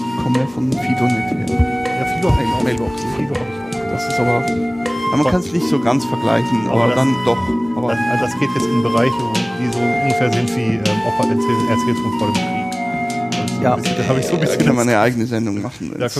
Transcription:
Already playing: G#1 B2 F#3 A#3 B3 D#4 F#4 G#4
0.00 A#5
0.19 G#1, kick
0.34 cross-stick, closed hi-hat
0.72 G#2 F#5, kick, closed hi-hat
1.10 closed hi-hat
1.32 G#2, kick
1.47 A#3 D#4 F#4 A#4 F#5, closed hi-hat
1.53 B3
1.69 G#1, kick
1.85 cross-stick, closed hi-hat
2.07 G#2
2.23 A#5, closed hi-hat
2.34 G#1
2.59 G1 F3 A#3 D4 F4 G4 A4 A5, kick, closed hi-hat
2.98 A#1, closed hi-hat
3.19 G2, kick
3.31 F#5, closed hi-hat
3.35 G5, cross-stick
3.57 A1
3.72 G1 F5, kick, closed hi-hat
4.10 closed hi-hat
4.47 G1 A#3 D4 F4 A4, kick, closed hi-hat
4.86 C6, cross-stick, closed hi-hat
5.07 F1, kick
5.23 closed hi-hat
5.60 G#2 B2 F#3 A#3 D#4 F#4 G#4 B5
5.67 B3
6.00 A#5
6.74 B5
7.47 G#2 A#3 B3 D#4 F#4
7.87 G#5
8.31 B5
8.37 C6
8.60 G1 F3 A#3 D4 F4 G4 A4, kick, closed hi-hat
8.97 G1 C5, kick, closed hi-hat
9.12 A#5
9.19 closed hi-hat
9.35 G5, snare, closed hi-hat
9.73 F5, closed hi-hat
9.94 G1, kick
10.10 closed hi-hat
10.33 snare
10.48 closed hi-hat
10.69 A#1, kick
10.86 A5, snare, closed hi-hat
11.07 G2
11.22 A#3 D4 F4 G4, closed hi-hat
11.37 B5
11.59 G#1 B2 F#3 A#3 B3 D#4 F#4 G#4, kick, closed hi-hat
11.97 G#1, kick, closed hi-hat
12.12 A#5
12.19 closed hi-hat
12.35 C#5 F#5, snare, closed hi-hat
12.72 F5, closed hi-hat
12.94 G#1, kick
13.10 closed hi-hat
13.32 snare
13.48 closed hi-hat
13.69 G#1, kick
13.85 B4 F5, snare, closed hi-hat
14.06 G#1 A#4 D#5, kick
14.23 G#4 C#5, closed hi-hat
14.45 F#4 B4
14.59 G1 F3 A#3 D4 F4 G4 A4, kick, closed hi-hat

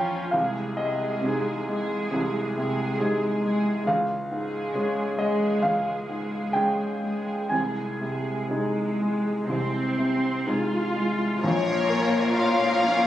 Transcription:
Already playing: A#1 F2 A#2 F3 C#4 F4 C#5 G5 A#5
0.31 C2 C3 G#3 G#4 F5
0.77 C3 G#3 G#4 D#5
1.22 C3 G#3 D#4 G#4
1.68 G#3 G#4
2.12 C2 C3
2.58 C3 G#3 G#4
2.99 C3 G#3 D#4 G#4
3.44 G#3 G#4
3.87 C#2 C#3 F5
4.31 G#2 G#3 G#4
4.74 C#3 G#3 C#4 G#4
5.17 G#3 G#4 D#5
5.62 C#2 C#3 F5
6.07 G#2 G#3 G#4
6.53 C#3 G#3 C#4 G#4 G5
7.01 G#3 G#4
7.49 C2 C3 G#3 G#4 G#5
8.01 C3 G#3 G#4
8.49 C3 G#3 D#4 G#4
9.01 G#3
9.48 C2 C3 C4
9.99 C3
10.45 C3 G#3 D#4 F4 G#4
10.95 G#3
11.42 A#1 A#2 F3 F4 A#4 C#5
11.89 A#3
12.36 F4 F5
12.88 C#4

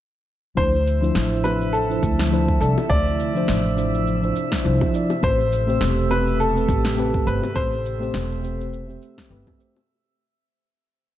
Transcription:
0.55 D2 C3 F3 D4 E4 C5 E5 E6, kick, shaker
0.74 shaker
0.87 shaker
1.01 F3 D4 E4 C5, shaker
1.15 A1, snare, shaker
1.32 shaker
1.43 F3 D4 E4 B4 C5, high bongo, shaker
1.61 shaker
1.73 A4, shaker
1.89 F3 D4 E4 C5, shaker
2.02 D2, kick, high bongo, shaker
2.19 snare, shaker
2.31 F3 D4 E4 C5, shaker
2.48 kick, shaker
2.60 C2 F3 D4 E4 A4 D5, shaker
2.78 high bongo, shaker
2.88 D2 F3 D4 E4 C5 D5, kick, shaker
3.07 shaker
3.20 shaker
3.34 F3 D4 E4 C5, shaker
3.48 A1, snare, shaker
3.66 shaker
3.76 F3 D4 E4 C5, shaker
3.94 shaker
4.07 shaker
4.22 F3 D4 E4 C5, shaker
4.36 shaker
4.52 kick, snare, shaker
4.63 C2 F3 D4 E4 C5, shaker
4.81 kick, high bongo, shaker
4.92 F3 D4 E4 D5, shaker
5.10 high bongo, shaker
5.21 A1 C3 A3 C4 G4 A4 B4 C5, kick, shaker
5.40 shaker
5.53 shaker
5.67 A3 C4 G4 C5, shaker
5.81 E1, snare, shaker
5.98 shaker
6.09 A3 C4 G4 B4, high bongo, shaker
6.27 shaker
6.40 A4, shaker
6.54 A3 C4 G4 B4, shaker
6.68 A1, kick, high bongo, shaker
6.85 snare, shaker
6.96 A3 C4 G4 B4, shaker
7.14 kick, shaker
7.25 G1 A3 C4 G4 B4 C5, shaker
7.43 high bongo, shaker
7.54 A1 A3 C4 G4 B4 C5, kick, shaker
7.73 shaker
7.86 shaker
8.00 A3 C4 G4 C5, shaker
8.14 E1, snare, shaker
8.32 shaker
8.42 A3 C4 G4 C5, shaker
8.61 shaker
8.73 shaker
8.87 A3 C4 G4 C5, shaker
9.02 shaker
9.18 kick, snare, shaker
9.29 G1 A3 C4 G4 B4, shaker
9.47 kick, high bongo, shaker
9.58 A3 C4 G4 C5, shaker
9.76 high bongo, shaker

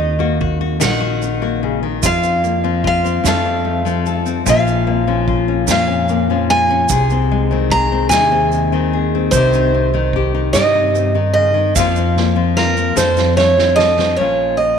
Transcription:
Already playing: D#2 D#3 A#3 F#4 D#5
0.00 D#4, ride
0.19 A#3 F#4
0.41 F#4, kick, ride
0.61 F#4
0.80 A#1 D#3 F#4 F#5, snare, ride, shaker
1.00 F#4
1.22 D#4, ride, shaker
1.42 A#3 F#4
1.63 C#3, ride
1.83 D#3
2.03 F2 F4 F5, kick, ride, shaker
2.23 C4, shaker
2.44 A#3, ride, shaker
2.64 F3 C4
2.84 F4 F5, kick, ride
3.04 C4, shaker
3.24 F2 F3 A3 C4 A4 F5, snare, ride, shaker
3.45 C4
3.65 A3, ride
3.85 F3 C4, shaker
4.06 A4, ride, shaker
4.26 C4, shaker
4.46 A#1 A#2 F3 A#3 C#4 F4 F5, kick, ride, shaker
4.67 C#4, shaker
4.87 A#3, ride
5.07 F3 C#4
5.28 F4, kick, ride
5.48 C#4
5.67 F2 A#2 F4 F5, snare, ride, shaker
5.87 C#4
6.08 A#3, ride, shaker
6.30 F3 C#4
6.50 F4 G#5, ride
6.71 C#4
6.89 C2 C3 G#4, kick, ride, shaker
7.10 C4, shaker
7.30 G#3, ride
7.51 D#3 C4
7.70 G#4 A#5, kick, ride
7.92 C4
8.09 D#2 C3 G#4 G#5, snare, ride, shaker
8.32 C4
8.51 G#3, ride, shaker
8.72 D#3 C4
8.92 G#4, ride
9.15 C4
9.31 C2 C3 D#3 C4 C5, kick, ride, shaker
9.36 D#4 G4
9.53 D#4, shaker
9.72 C4, ride
9.94 D#3 D#4
10.13 G4, kick, ride
10.35 D#4
10.53 G2 C3 G4 D#5, snare, ride, shaker
10.75 D#4
10.94 C4, ride, shaker
11.15 D#3 D#4
11.34 C#3 D#5, ride
11.54 D#3
11.75 F2 F3 A#3 C4 F4 F5, kick, snare, shaker
11.96 C4, shaker
12.16 A#3, snare
12.36 F3 C4
12.57 F4 A#4, snare
12.77 C4, shaker
12.96 F2 A4 C5, snare, shaker
13.17 C4, snare, shaker
13.37 A3 C#5, snare, shaker
13.57 F3 C4, snare
13.76 A4 D#5, snare
13.98 C4, snare
14.16 A#1 A#2 F3 A#3 C#5
14.21 C#4 F4
14.57 F3 D#5

